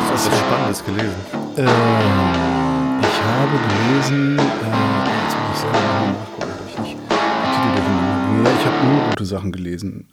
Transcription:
0.00 0.29 D1 loud
0.00 0.32 D2 medium
0.00 0.32 A2 loud
0.00 0.32 D3 loud
0.31 0.65 C2 medium
0.31 0.66 C3 medium
0.31 0.66 G3 loud
0.31 0.66 C4 loud
0.31 snare loud
0.31 open hi-hat medium
0.84 snare soft
0.99 muted picked electric bass stroke soft
0.99 muted overdriven electric guitar stroke medium
0.99 kick loud
0.99 open hi-hat medium
1.33 1.65 D1 medium
1.33 1.61 D2 medium
1.33 1.61 A2 medium
1.66 2.00 A1 loud
1.66 2.00 A2 medium
1.66 2.00 E3 medium
1.66 2.00 A3 loud
1.66 snare loud
1.66 open hi-hat soft
2.00 2.99 C2 medium
2.00 3.01 C3 loud
2.00 3.02 G3 medium
2.00 3.02 C4 loud
2.00 kick medium
2.34 kick loud
2.34 open hi-hat medium
3.02 3.67 D1 medium
3.02 3.68 D2 loud
3.02 3.69 A2 medium
3.02 3.70 D3 loud
3.02 snare loud
3.02 open hi-hat medium
3.54 snare soft
3.69 4.02 D1 medium
3.69 4.03 D2 medium
3.69 4.03 A2 loud
3.69 4.04 D3 loud
3.69 kick loud
3.69 crash medium
4.05 muted picked electric bass stroke soft
4.05 muted overdriven electric guitar stroke medium
4.37 4.70 D1 medium
4.37 4.66 D2 medium
4.37 4.66 A2 medium
4.37 snare loud
4.37 open hi-hat medium
4.72 5.04 C2 medium
4.72 5.05 C3 medium
4.72 5.05 G3 loud
4.72 5.06 C4 loud
4.72 snare soft
5.06 5.70 D1 medium
5.06 5.73 D2 loud
5.06 5.74 A2 medium
5.06 5.74 D3 medium
5.06 kick loud
5.06 open hi-hat medium
5.73 6.06 C2 medium
5.73 6.07 C3 loud
5.73 6.07 G3 loud
5.73 6.08 C4 loud
5.73 snare loud
5.73 open hi-hat medium
6.41 muted picked electric bass stroke soft
6.41 muted overdriven electric guitar stroke medium
6.41 kick loud
6.41 open hi-hat medium
6.75 7.07 D1 medium
6.75 7.04 D2 medium
6.75 7.04 A2 medium
7.09 7.41 A1 medium
7.09 7.43 A2 medium
7.09 7.43 E3 loud
7.09 7.44 A3 medium
7.09 snare loud
7.09 open hi-hat medium
7.43 8.41 C2 medium
7.43 8.44 C3 medium
7.43 8.44 G3 medium
7.43 8.45 C4 medium
7.77 kick loud
7.77 open hi-hat medium
8.44 9.09 D1 medium
8.44 9.11 D2 loud
8.44 9.12 A2 medium
8.44 9.12 D3 loud
8.44 snare loud
8.44 open hi-hat medium

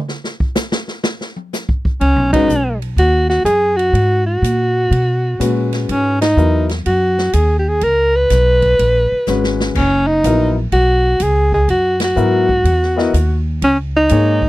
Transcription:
0.08 snare soft
0.24 snare soft
0.40 kick medium
0.55 snare loud
0.55 hi-hat pedal medium
0.72 snare loud
0.88 snare soft
1.04 snare loud
1.21 snare soft
1.36 high tom soft
1.53 snare soft
1.53 hi-hat pedal medium
1.69 kick medium
1.85 kick medium
2.01 2.16 C#2 medium
2.01 2.31 C#4 medium
2.01 ride medium
2.16 2.31 B1 soft
2.32 2.47 G#1 medium
2.32 2.48 G#3 medium
2.32 2.48 C#4 medium
2.32 2.78 D#4 medium
2.32 2.49 F#4 medium
2.32 2.49 B4 medium
2.32 kick medium
2.32 ride medium
2.48 2.96 B1 medium
2.48 hi-hat pedal medium
2.82 ride soft
2.97 3.44 D#2 medium
2.97 3.29 F#4 medium
2.97 ride medium
3.30 3.44 F#4 medium
3.30 snare soft
3.45 3.93 F#2 medium
3.45 3.78 G#4 medium
3.45 hi-hat pedal soft
3.45 ride medium
3.77 4.26 F#4 medium
3.77 ride soft
3.93 4.41 G#2 medium
3.93 ride medium
4.26 5.68 F#4 medium
4.42 4.90 A#2 medium
4.42 hi-hat pedal medium
4.42 ride medium
4.91 5.38 B2 medium
4.91 ride medium
5.40 5.87 A#2 medium
5.40 6.14 G#3 soft
5.40 6.14 C#4 soft
5.40 6.15 F#4 soft
5.40 6.15 B4 medium
5.40 hi-hat pedal soft
5.40 ride medium
5.73 snare soft
5.73 ride soft
5.89 6.36 G#2 medium
5.89 6.20 C#4 medium
5.89 ride medium
6.21 6.66 D#4 medium
6.21 snare medium
6.21 ride medium
6.36 6.84 E2 medium
6.36 6.66 F#3 medium
6.36 6.66 B3 soft
6.36 6.66 E4 soft
6.36 6.67 A#4 medium
6.36 hi-hat pedal soft
6.69 snare soft
6.69 ride soft
6.86 7.33 F#2 medium
6.86 7.35 F#4 medium
6.86 ride medium
7.18 snare soft
7.33 7.81 D#2 medium
7.33 7.58 G#4 medium
7.33 hi-hat pedal medium
7.33 ride medium
7.59 7.70 G4 medium
7.69 7.85 G#4 medium
7.81 8.29 C#2 medium
7.81 8.17 A#4 medium
7.81 ride medium
8.16 9.60 B4 medium
8.30 8.77 B1 medium
8.30 snare soft
8.30 hi-hat pedal medium
8.30 ride medium
8.62 kick soft
8.62 ride soft
8.79 9.09 A#1 medium
8.79 ride medium
9.12 muted upright bass stroke soft
9.27 9.74 G#1 medium
9.27 9.76 G#3 medium
9.27 9.76 C#4 medium
9.27 9.77 F#4 soft
9.27 9.77 B4 medium
9.27 snare soft
9.27 hi-hat pedal medium
9.44 snare soft
9.60 snare medium
9.75 10.22 F#1 medium
9.75 10.08 C#4 medium
9.75 kick medium
9.75 crash medium
10.07 10.56 D#4 medium
10.24 10.71 A#1 medium
10.24 10.54 F#3 medium
10.24 10.54 B3 medium
10.24 10.54 E4 medium
10.24 10.54 A#4 medium
10.24 hi-hat pedal medium
10.24 ride medium
10.72 11.19 B1 medium
10.72 11.24 F#4 medium
10.72 ride medium
11.20 11.67 C#2 medium
11.20 11.53 G#4 medium
11.20 hi-hat pedal soft
11.20 ride medium
11.52 11.69 G#4 medium
11.52 kick medium
11.68 12.15 F#2 medium
11.68 12.00 F#4 medium
11.68 ride medium
12.00 snare medium
12.00 ride medium
12.04 13.43 F#4 medium
12.16 12.64 G#2 medium
12.16 12.46 F#3 medium
12.16 12.46 B3 medium
12.16 12.46 E4 medium
12.16 12.46 A#4 medium
12.16 hi-hat pedal soft
12.49 kick soft
12.64 13.11 E2 medium
12.64 ride medium
12.82 snare soft
12.96 13.11 B3 medium
12.96 13.12 E4 medium
12.96 13.12 A#4 medium
12.96 13.12 D#5 medium
12.96 snare soft
13.14 13.60 D#2 medium
13.14 hi-hat pedal medium
13.14 ride medium
13.62 14.09 C#2 medium
13.62 13.78 C#4 medium
13.62 ride medium
13.96 14.49 D#4 loud
14.09 14.49 G#2 medium
14.09 14.39 A#3 medium
14.09 14.39 D#4 medium
14.09 14.39 G#4 soft
14.09 14.40 C#5 medium
14.09 hi-hat pedal soft
14.09 ride medium
14.42 kick medium

